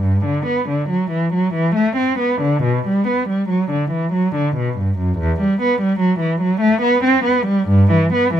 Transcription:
0.02 0.24 G2 medium
0.26 0.47 D3 medium
0.46 0.68 B3 soft
0.69 0.90 D3 soft
0.90 1.12 F#3 soft
1.11 1.33 E3 soft
1.34 1.55 F#3 soft
1.55 1.76 E3 medium
1.76 1.98 A3 soft
1.97 2.20 C4 soft
2.20 2.42 B3 soft
2.42 2.65 D3 soft
2.64 2.86 B2 soft
2.88 3.09 G3 medium
3.08 3.29 B3 soft
3.29 3.50 G3 soft
3.49 3.71 F#3 soft
3.71 3.92 D3 soft
3.91 4.13 E3 soft
4.13 4.34 F#3 medium
4.35 4.56 D3 soft
4.57 4.77 B2 soft
4.78 4.98 G2 soft
4.99 5.19 F#2 soft
5.19 5.39 E2 medium
5.41 5.61 G3 medium
5.62 5.81 B3 medium
5.82 6.01 G3 medium
6.00 6.21 F#3 medium
6.20 6.41 E3 soft
6.42 6.62 F#3 medium
6.61 6.82 A3 medium
6.82 7.03 B3 medium
7.04 7.25 C4 medium
7.25 7.47 B3 medium
7.47 7.69 G3 medium
7.69 7.91 G2 medium
7.92 8.12 E3 medium
8.13 8.33 B3 medium
8.34 8.40 E3 medium

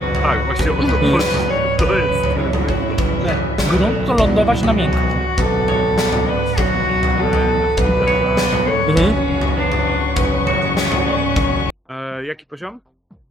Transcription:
0.00 0.37 F#1 medium
0.00 1.48 F#3 medium
0.00 0.58 C#4 medium
0.00 0.28 F#4 medium
0.00 0.63 F#4 medium
0.00 4.14 B4 medium
0.00 0.58 B4 medium
0.00 0.88 C#5 medium
0.00 4.14 C#5 medium
0.00 1.74 F#5 medium
0.15 floor tom medium
0.29 2.69 F#4 medium
0.58 1.50 F#1 medium
0.58 1.18 C#4 medium
0.58 0.89 B4 medium
0.58 1.52 B4 medium
0.58 kick medium
0.58 floor tom medium
0.88 3.02 B4 medium
0.88 1.49 C#5 medium
0.88 floor tom medium
1.19 2.08 C#4 medium
1.19 snare medium
1.34 floor tom medium
1.34 mid tom medium
1.49 1.78 F#3 medium
1.49 1.79 C#5 medium
1.49 1.79 D5 medium
1.78 2.02 F#1 medium
1.78 2.38 F#3 medium
1.78 2.41 B4 loud
1.78 2.37 C#5 medium
1.78 4.16 E5 medium
1.78 kick loud
1.78 floor tom medium
2.08 2.77 F#1 medium
2.08 2.99 C#4 medium
2.24 floor tom medium
2.38 3.88 F#3 medium
2.38 3.89 E4 medium
2.38 2.98 C#5 medium
2.53 floor tom medium
2.53 mid tom medium
2.68 5.08 F#4 medium
2.68 kick medium
2.68 mid tom medium
2.98 3.44 F#1 medium
2.98 3.58 C#4 medium
2.98 3.28 B4 medium
2.98 kick loud
2.98 floor tom medium
3.28 5.68 B4 medium
3.28 3.88 C#5 medium
3.28 floor tom medium
3.58 3.86 C#2 medium
3.58 4.22 C#4 medium
3.58 kick medium
3.58 snare medium
3.74 floor tom medium
3.88 4.15 B1 medium
3.88 4.49 F#3 medium
3.88 4.18 A4 medium
4.18 4.41 B1 medium
4.18 5.68 B2 medium
4.18 4.74 E4 medium
4.18 11.70 B4 medium
4.18 4.78 D5 medium
4.18 8.94 F#5 medium
4.18 kick medium
4.18 floor tom medium
4.49 5.16 B1 medium
4.49 6.88 F#3 medium
4.63 floor tom medium
4.78 6.28 B3 medium
4.78 5.41 F#4 medium
4.78 5.38 C#5 medium
4.93 floor tom medium
5.08 7.48 F#4 medium
5.38 6.28 B1 medium
5.38 5.98 D4 medium
5.38 6.31 A4 medium
5.38 5.68 B4 medium
5.38 kick loud
5.38 floor tom medium
5.68 6.28 C#5 medium
5.68 7.21 C#5 medium
5.68 floor tom medium
5.98 7.48 D4 medium
5.98 snare medium
6.13 floor tom medium
6.13 mid tom medium
6.28 7.17 B3 medium
6.28 6.60 B4 medium
6.28 6.58 D5 medium
6.57 6.80 B1 medium
6.57 8.08 B2 medium
6.57 7.22 F#4 medium
6.57 7.16 C#5 medium
6.57 kick loud
6.57 floor tom medium
6.88 7.56 B1 medium
6.88 9.27 F#3 medium
7.03 floor tom medium
7.17 8.67 B3 medium
7.17 7.82 A4 loud
7.17 7.77 C#5 medium
7.33 floor tom medium
7.48 9.87 F#4 medium
7.77 8.68 B1 medium
7.77 8.36 D4 medium
7.77 8.07 B4 medium
7.77 8.70 B4 loud
7.77 kick loud
7.77 floor tom medium
8.07 10.20 C#5 medium
8.07 8.67 C#5 medium
8.07 floor tom medium
8.37 8.97 D4 medium
8.37 snare medium
8.53 floor tom medium
8.53 mid tom medium
8.67 9.30 B3 medium
8.67 8.97 A4 medium
8.67 8.98 C#5 loud
8.97 9.20 F#1 medium
8.97 10.46 F#2 medium
8.97 9.61 C#4 loud
8.97 9.57 C#5 medium
8.97 11.70 C#5 medium
8.97 11.70 F#5 medium
8.97 11.70 C#6 medium
8.97 kick loud
8.97 floor tom medium
9.27 9.95 F#1 medium
9.27 10.77 C#3 medium
9.41 floor tom medium
9.57 11.07 F#3 medium
9.57 10.17 D4 medium
9.57 10.16 B4 medium
9.72 floor tom medium
9.87 11.70 C#4 medium
10.16 11.07 F#1 medium
10.16 10.75 B3 medium
10.16 11.70 C#4 medium
10.16 10.47 B4 medium
10.16 kick loud
10.16 floor tom medium
10.46 11.70 F#4 medium
10.46 11.06 C#5 medium
10.46 floor tom medium
10.77 11.70 B3 medium
10.77 snare medium
10.92 floor tom medium
10.92 mid tom medium
11.05 11.70 F#3 medium
11.05 11.36 D5 medium
11.36 11.59 F#1 medium
11.36 11.70 F#2 medium
11.36 11.70 C#5 medium
11.36 kick loud
11.36 floor tom medium
11.66 11.70 F#1 medium
11.66 11.70 C#3 medium

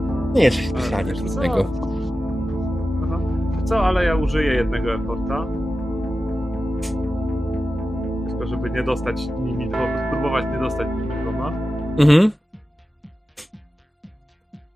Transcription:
0.00 12.12 A1 medium
0.00 12.12 E2 medium
0.00 12.12 A3 medium
0.00 12.12 C4 medium
0.00 12.12 E4 medium
0.09 5.62 D3 medium
3.78 concert bass drum medium
9.73 12.12 E4 medium

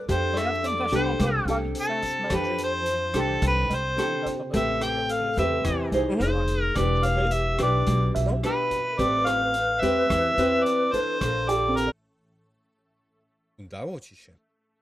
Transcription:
0.00 0.32 A4 soft
0.08 0.88 F2 medium
0.08 1.17 F3 medium
0.08 0.88 D4 medium
0.08 0.88 G4 medium
0.08 1.48 A4 loud
0.08 0.88 A4 medium
0.08 0.40 C5 medium
0.08 kick medium
0.08 closed hi-hat medium
0.37 0.69 E5 medium
0.37 cross-stick medium
0.37 closed hi-hat soft
0.64 0.94 D5 medium
0.64 closed hi-hat soft
0.92 1.18 C2 medium
0.92 1.43 D4 medium
0.92 1.43 G4 medium
0.92 1.44 A4 medium
0.92 1.32 C5 medium
0.92 kick soft
0.92 closed hi-hat soft
1.20 1.45 C2 medium
1.20 2.28 C3 medium
1.20 kick medium
1.20 cross-stick medium
1.20 closed hi-hat medium
1.32 1.46 B4 medium
1.45 1.72 C2 medium
1.45 2.27 D4 medium
1.45 2.27 G4 medium
1.45 2.27 A4 medium
1.45 closed hi-hat soft
1.74 4.21 C5 loud
1.74 closed hi-hat soft
1.79 2.36 A4 medium
2.02 kick soft
2.02 closed hi-hat soft
2.30 3.10 F2 medium
2.30 3.40 F3 medium
2.30 2.86 D4 medium
2.30 2.87 G4 medium
2.30 2.87 A4 medium
2.30 kick medium
2.30 cross-stick medium
2.30 closed hi-hat medium
2.35 2.61 B4 medium
2.58 closed hi-hat medium
2.64 3.22 C5 loud
2.86 closed hi-hat soft
3.14 3.40 C2 medium
3.14 3.93 D4 medium
3.14 3.94 G4 medium
3.14 3.94 A4 medium
3.14 kick soft
3.14 cross-stick medium
3.14 closed hi-hat soft
3.20 3.45 A4 medium
3.42 3.68 C2 loud
3.42 4.51 C3 medium
3.42 kick medium
3.42 closed hi-hat medium
3.47 3.76 B4 loud
3.70 3.96 C2 medium
3.70 closed hi-hat soft
3.75 4.28 C5 loud
3.98 4.34 D4 medium
3.98 4.34 G4 medium
3.98 4.34 A4 medium
3.98 cross-stick medium
3.98 closed hi-hat soft
4.25 4.77 C5 soft
4.25 kick soft
4.25 closed hi-hat soft
4.52 5.33 A1 medium
4.52 5.62 A3 medium
4.52 5.32 C4 medium
4.52 5.33 G4 medium
4.52 5.60 A4 loud
4.52 5.33 B4 medium
4.52 kick medium
4.52 closed hi-hat medium
4.56 4.85 E5 medium
4.81 5.13 G5 loud
4.81 cross-stick medium
4.81 closed hi-hat soft
5.09 5.38 F5 medium
5.09 closed hi-hat soft
5.37 5.63 E2 loud
5.37 5.88 C4 medium
5.37 5.89 G4 medium
5.37 5.89 B4 medium
5.37 5.90 E5 medium
5.37 kick soft
5.37 closed hi-hat soft
5.64 5.91 E2 medium
5.64 6.18 E3 medium
5.64 6.16 G4 loud
5.64 kick medium
5.64 cross-stick medium
5.64 closed hi-hat medium
5.91 6.05 C2 medium
5.91 6.72 D#4 medium
5.91 6.72 G#4 medium
5.91 6.72 C5 medium
5.91 closed hi-hat soft
6.20 6.72 F1 medium
6.20 6.77 G#4 loud
6.20 6.63 C5 medium
6.20 closed hi-hat soft
6.48 kick soft
6.48 closed hi-hat soft
6.63 6.79 A#4 medium
6.75 7.55 E1 medium
6.75 7.85 E3 medium
6.75 7.31 D4 medium
6.75 8.71 G4 medium
6.75 7.32 G4 medium
6.75 7.32 B4 medium
6.75 7.06 D5 medium
6.75 kick medium
6.75 cross-stick medium
6.75 closed hi-hat medium
7.03 7.34 F5 loud
7.03 closed hi-hat soft
7.31 7.60 E5 loud
7.31 closed hi-hat soft
7.58 7.85 B1 loud
7.58 8.38 D4 medium
7.58 8.38 G4 medium
7.58 8.39 B4 medium
7.58 kick soft
7.58 cross-stick medium
7.58 closed hi-hat soft
7.63 8.13 D5 medium
7.86 8.13 B1 loud
7.86 8.96 B2 medium
7.86 kick medium
7.86 closed hi-hat medium
8.15 8.41 B1 medium
8.15 9.22 E5 medium
8.15 closed hi-hat soft
8.43 8.79 D4 medium
8.43 8.79 G4 medium
8.43 8.79 B4 medium
8.43 9.01 B4 medium
8.43 cross-stick medium
8.43 closed hi-hat soft
8.71 kick soft
8.71 closed hi-hat soft
8.91 8.99 A#4 medium
8.97 9.78 A1 medium
8.97 10.07 A3 medium
8.97 9.54 C4 medium
8.97 9.54 G4 medium
8.97 11.20 B4 loud
8.97 9.54 B4 medium
8.97 9.28 D5 loud
8.97 kick medium
8.97 closed hi-hat medium
9.26 11.02 B4 medium
9.26 9.82 F5 loud
9.26 cross-stick medium
9.26 closed hi-hat soft
9.54 closed hi-hat soft
9.81 10.08 E2 medium
9.81 10.33 C4 medium
9.81 10.33 G4 medium
9.81 10.34 B4 medium
9.81 10.66 E5 loud
9.81 kick soft
9.81 closed hi-hat soft
10.09 10.36 E2 medium
10.09 11.18 E3 medium
10.09 kick medium
10.09 cross-stick medium
10.09 closed hi-hat medium
10.37 10.63 E2 medium
10.37 10.89 C4 medium
10.37 10.89 G4 medium
10.37 10.89 B4 medium
10.37 closed hi-hat soft
10.65 10.94 D5 medium
10.65 closed hi-hat soft
10.93 11.92 D4 medium
10.93 11.92 A4 medium
10.93 11.51 C5 medium
10.93 11.92 C5 medium
10.93 kick soft
10.93 closed hi-hat soft
11.20 11.92 A#1 medium
11.20 11.92 A#3 medium
11.20 11.92 A4 loud
11.20 kick medium
11.20 cross-stick medium
11.20 closed hi-hat medium
11.49 11.92 G4 medium
11.49 11.78 D5 medium
11.49 closed hi-hat soft
11.68 11.92 C4 soft
11.77 11.92 A#4 medium
11.77 closed hi-hat soft
11.87 11.92 D5 soft

